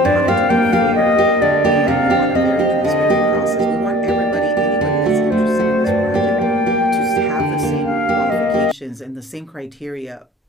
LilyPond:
<<
  \new Staff \with { instrumentName = "Flute" } { \time 3/4 \key g \minor \tempo 4 = 62 d''16 f''16 g''16 f''16 ees''8 d''8 f''8 ees''8 | ees''8. r16 d''4. c''8 | d''8 g''4. f''8 ees''8 | }
  \new Staff \with { instrumentName = "Nylon-string guitar" } { \time 3/4 \key g \minor g,16 <bes g'>16 bes16 <bes g'>8 <bes g'>16 d16 <bes g'>16 c16 <c' g'>16 c'16 <c' g'>16 | d16 <bes g'>16 bes16 <bes g'>8 <bes g'>16 d'16 <bes g'>16 d16 <a fis'>16 a16 <a fis'>16 | g,16 <bes g'>16 bes16 <bes g'>8 <bes g'>16 d16 <bes g'>8 <bes g'>16 bes16 <bes g'>16 | }
>>